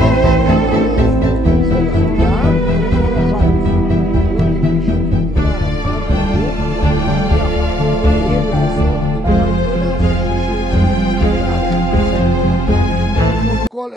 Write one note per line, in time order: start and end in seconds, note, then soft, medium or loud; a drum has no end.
0.00 1.47 A1 medium
0.00 1.42 E3 loud
0.00 0.14 A3 medium
0.00 1.42 C4 loud
0.00 0.14 E4 medium
0.00 0.48 E4 loud
0.00 0.46 C5 loud
0.00 0.08 A5 medium
0.00 1.41 B5 medium
0.23 0.33 A1 medium
0.23 0.32 A1 medium
0.23 0.38 A2 loud
0.23 0.38 A3 loud
0.23 0.33 C4 medium
0.23 0.32 E5 medium
0.23 0.32 A5 medium
0.23 taiko medium
0.46 0.58 A1 medium
0.46 0.56 A1 medium
0.46 0.63 A3 medium
0.46 0.56 C4 medium
0.46 0.96 D4 medium
0.46 0.63 E4 medium
0.46 0.97 A4 loud
0.46 0.56 E5 medium
0.46 0.56 A5 medium
0.46 taiko low medium
0.72 0.80 A1 medium
0.72 0.82 A1 medium
0.72 0.87 A3 medium
0.72 0.81 C4 medium
0.72 0.87 E4 medium
0.72 0.80 E5 medium
0.72 0.81 A5 medium
0.97 1.05 A1 medium
0.97 1.07 A1 medium
0.97 1.11 A2 loud
0.97 1.11 A3 loud
0.97 1.45 C4 medium
0.97 1.06 C4 medium
0.97 1.05 E5 medium
0.97 1.07 A5 medium
0.97 taiko medium
1.21 1.29 A1 medium
1.21 1.31 A1 medium
1.21 1.36 A3 medium
1.21 1.30 C4 medium
1.21 1.36 E4 medium
1.21 1.29 E5 medium
1.21 1.31 A5 medium
1.21 taiko low medium
1.45 1.54 E1 medium
1.45 1.55 E1 medium
1.45 5.36 E1 medium
1.45 1.60 E2 loud
1.45 1.60 E3 loud
1.45 5.08 G3 medium
1.45 1.94 B3 medium
1.45 5.08 B3 medium
1.45 1.54 B3 medium
1.45 2.15 E4 loud
1.45 1.53 E5 medium
1.45 1.54 G5 medium
1.45 taiko medium
1.70 1.80 E1 medium
1.70 1.78 E1 medium
1.70 1.85 E2 medium
1.70 1.79 B3 medium
1.70 1.78 E5 medium
1.70 1.79 G5 medium
1.70 taiko low medium
1.94 2.02 E1 medium
1.94 2.04 E1 medium
1.94 2.09 E3 medium
1.94 2.43 A3 medium
1.94 2.09 B3 medium
1.94 2.03 B3 medium
1.94 2.02 E5 medium
1.94 2.03 G5 medium
1.94 taiko low medium
2.18 2.28 E1 medium
2.18 2.27 E1 medium
2.18 2.33 E2 loud
2.18 2.34 E3 loud
2.18 2.27 B3 medium
2.18 2.43 A4 medium
2.18 2.26 E5 medium
2.18 2.27 G5 medium
2.18 taiko medium
2.43 2.53 E1 medium
2.43 2.51 E1 medium
2.43 2.58 E3 medium
2.43 2.92 G3 medium
2.43 2.58 B3 medium
2.43 2.52 B3 medium
2.43 3.41 B4 medium
2.43 2.51 E5 medium
2.43 2.52 G5 medium
2.43 taiko low medium
2.67 2.77 E1 medium
2.67 2.76 E1 medium
2.67 2.82 E3 medium
2.67 2.82 B3 medium
2.67 2.76 B3 medium
2.67 2.75 E5 medium
2.67 2.76 G5 medium
2.92 3.01 E1 medium
2.92 3.00 E1 medium
2.92 3.07 E2 loud
2.92 3.06 E3 loud
2.92 3.00 B3 soft
2.92 3.41 B3 medium
2.92 3.00 E5 medium
2.92 3.00 G5 medium
2.92 taiko medium
3.16 3.26 E1 medium
3.16 3.24 E1 medium
3.16 3.32 E3 medium
3.16 3.31 B3 medium
3.16 3.25 B3 medium
3.16 3.24 E5 soft
3.16 3.25 G5 soft
3.16 taiko low medium
3.40 3.50 E1 medium
3.40 3.49 E1 medium
3.40 3.56 E2 loud
3.40 3.55 E3 loud
3.40 5.12 G3 medium
3.40 3.49 B3 medium
3.40 5.08 E4 medium
3.40 3.48 E5 medium
3.40 3.49 G5 medium
3.40 taiko medium
3.65 3.75 E1 medium
3.65 3.74 E1 medium
3.65 3.80 E2 medium
3.65 3.74 B3 soft
3.65 3.73 E5 soft
3.65 3.74 G5 soft
3.65 taiko low medium
3.89 3.99 E1 medium
3.89 3.98 E1 medium
3.89 4.04 E3 medium
3.89 4.04 B3 medium
3.89 3.98 B3 medium
3.89 3.98 E5 soft
3.89 3.98 G5 soft
3.89 taiko low medium
4.13 4.24 E1 medium
4.13 4.22 E1 medium
4.13 4.29 E2 medium
4.13 4.28 E3 medium
4.13 4.23 B3 soft
4.13 4.22 E5 soft
4.13 4.22 G5 medium
4.13 taiko medium
4.38 4.48 E1 medium
4.38 4.47 E1 medium
4.38 4.53 E3 medium
4.38 4.53 B3 medium
4.38 4.47 B3 soft
4.38 4.47 E5 soft
4.38 4.48 G5 medium
4.38 taiko low medium
4.63 4.71 E1 medium
4.63 4.73 E1 medium
4.63 4.77 E3 medium
4.63 4.77 B3 medium
4.63 4.72 B3 soft
4.63 4.71 E5 soft
4.63 4.72 G5 soft
4.63 taiko mid medium
4.87 4.97 E1 medium
4.87 4.95 E1 medium
4.87 5.02 E2 medium
4.87 5.02 E3 loud
4.87 4.97 B3 soft
4.87 4.95 E5 soft
4.87 4.95 G5 medium
4.87 taiko high medium
5.11 5.21 E1 medium
5.11 5.20 E1 medium
5.11 5.27 E3 medium
5.11 5.26 B3 medium
5.11 5.21 B3 soft
5.11 5.20 E5 soft
5.11 5.20 G5 soft
5.11 taiko low medium
5.36 9.28 D1 medium
5.36 5.44 D2 medium
5.36 5.51 D2 medium
5.36 6.05 D3 medium
5.36 5.51 D3 medium
5.36 9.23 F3 medium
5.36 9.22 A3 medium
5.36 9.23 A3 medium
5.36 5.59 D4 medium
5.36 9.22 F4 medium
5.36 9.23 F4 medium
5.36 9.22 A4 medium
5.36 9.22 D5 medium
5.36 6.05 D5 medium
5.36 taiko medium
5.61 5.75 D2 medium
5.61 taiko low medium
5.85 5.93 D2 soft
5.85 6.00 D3 medium
5.85 6.00 A3 medium
5.85 5.94 D4 medium
5.85 7.27 D6 soft
5.85 taiko low medium
6.09 6.17 D2 medium
6.09 6.25 D2 medium
6.09 6.24 D3 medium
6.09 6.34 G3 medium
6.09 6.32 D4 medium
6.09 6.33 G5 medium
6.09 taiko medium
6.33 6.42 D2 soft
6.33 6.49 D3 medium
6.33 6.48 A3 medium
6.33 6.83 A3 medium
6.33 6.43 D4 soft
6.33 6.83 A5 medium
6.33 taiko low medium
6.58 6.66 D2 medium
6.58 6.73 D3 medium
6.58 6.73 A3 medium
6.58 6.67 D4 soft
6.82 6.97 D2 medium
6.82 6.91 D2 medium
6.82 6.97 D3 loud
6.82 7.30 G3 medium
6.82 7.05 D4 medium
6.82 7.31 G5 medium
6.82 taiko medium
7.07 7.15 D2 medium
7.07 7.21 D3 medium
7.07 7.22 A3 medium
7.07 7.15 D4 medium
7.07 taiko low soft
7.30 7.45 D2 medium
7.30 7.39 D2 medium
7.30 7.46 D3 medium
7.30 8.03 F3 medium
7.30 7.54 D4 medium
7.30 8.04 F5 medium
7.30 taiko medium
7.55 7.70 D2 medium
7.79 7.88 D2 soft
7.79 7.94 D3 medium
7.79 7.95 A3 medium
7.79 7.88 D4 soft
8.03 8.18 D2 medium
8.03 8.12 D2 medium
8.03 8.19 D3 medium
8.03 8.28 F3 medium
8.03 8.27 D4 medium
8.03 8.29 F5 medium
8.03 taiko medium
8.28 8.37 D2 medium
8.28 8.43 D3 medium
8.28 9.00 D3 medium
8.28 8.43 A3 medium
8.28 8.37 D4 medium
8.28 9.02 D5 medium
8.52 8.61 D2 medium
8.52 8.67 D3 medium
8.52 8.68 A3 medium
8.52 8.61 D4 medium
8.52 9.95 F4 soft
8.52 9.95 G5 medium
8.77 8.92 D2 medium
8.77 8.85 D2 medium
8.77 8.92 D3 medium
8.77 9.00 D4 medium
8.77 taiko medium
9.01 9.10 D2 medium
9.01 9.16 D3 medium
9.01 9.16 A3 medium
9.01 9.10 D4 medium
9.24 13.18 F1 medium
9.24 9.40 F2 medium
9.24 9.34 F2 medium
9.24 9.96 C3 medium
9.24 9.41 F3 medium
9.24 13.00 F3 medium
9.24 9.49 G#3 medium
9.24 12.98 C4 medium
9.24 13.00 C4 medium
9.24 12.98 F4 medium
9.24 13.67 F4 medium
9.24 13.12 G#4 medium
9.24 13.12 C5 medium
9.24 9.96 C5 medium
9.24 10.67 F5 medium
9.24 taiko medium
9.50 9.65 F2 medium
9.75 9.83 F2 soft
9.75 9.90 F3 medium
9.75 9.84 G#3 soft
9.75 9.89 C4 medium
9.99 10.07 F2 medium
9.99 10.14 F2 medium
9.99 10.14 F3 medium
9.99 10.24 F3 medium
9.99 10.22 G#3 medium
9.99 10.24 F5 medium
9.99 taiko medium
10.24 10.32 F2 medium
10.24 10.39 F3 medium
10.24 10.73 G#3 medium
10.24 10.33 G#3 soft
10.24 10.39 C4 medium
10.24 10.72 G#5 medium
10.48 10.57 F2 medium
10.48 10.63 F3 medium
10.48 10.57 G#3 medium
10.48 10.63 C4 medium
10.72 10.87 F2 medium
10.72 10.81 F2 medium
10.72 10.87 F3 medium
10.72 11.20 G3 medium
10.72 10.96 G#3 medium
10.72 11.22 G5 medium
10.72 taiko medium
10.97 11.05 F2 medium
10.97 11.11 F3 medium
10.97 11.05 G#3 medium
10.97 11.12 C4 medium
11.21 11.36 F2 medium
11.21 11.29 F2 medium
11.21 11.36 F3 medium
11.21 11.93 F3 medium
11.21 11.44 G#3 medium
11.21 11.94 F5 medium
11.21 taiko medium
11.45 11.60 F2 medium
11.45 12.88 G5 medium
11.70 11.78 F2 soft
11.70 11.85 F3 medium
11.70 11.78 G#3 soft
11.70 11.85 C4 medium
11.94 12.09 F2 medium
11.94 12.02 F2 medium
11.94 12.18 F3 medium
11.94 12.09 F3 medium
11.94 12.17 G#3 medium
11.94 12.19 F5 medium
11.94 taiko medium
12.18 12.26 F2 medium
12.18 12.68 C3 medium
12.18 12.33 F3 medium
12.18 12.27 G#3 medium
12.18 12.33 C4 medium
12.18 12.67 C5 medium
12.43 12.51 F2 medium
12.43 12.58 F3 medium
12.43 12.52 G#3 medium
12.43 12.58 C4 medium
12.67 12.75 F2 medium
12.67 12.82 F2 medium
12.67 12.82 F3 medium
12.67 13.16 G#3 medium
12.67 12.90 G#3 medium
12.67 13.16 G#5 medium
12.67 taiko medium
12.91 13.00 F2 medium
12.91 13.06 F3 medium
12.91 13.00 G#3 medium
12.91 13.07 C4 medium
13.15 13.24 A1 medium
13.15 13.67 A1 medium
13.15 13.31 A2 medium
13.15 13.67 C3 medium
13.15 13.39 E3 medium
13.15 13.31 A3 medium
13.15 13.67 A3 medium
13.15 13.67 C4 medium
13.15 13.67 A4 medium
13.15 13.67 C5 medium
13.15 13.67 A5 medium
13.15 taiko medium
13.41 13.55 A2 medium